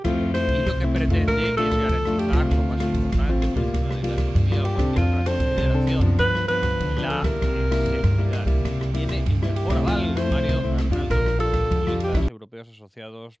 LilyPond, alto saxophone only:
\new Staff \with { instrumentName = "Alto saxophone" } { \time 4/4 \key f \major \tempo 4 = 98 f'8 c''4 r8 bes'8 a'4 g'16 f'16~ | f'4.~ f'16 r4. r16 g'8 | f'8 c''4 r8 b'8 b'4 a'16 bes'16~ | bes'4.~ bes'16 r4. r16 g'8 |
f'8 c''4 r8 bes'8 a'4 g'16 e'16 | }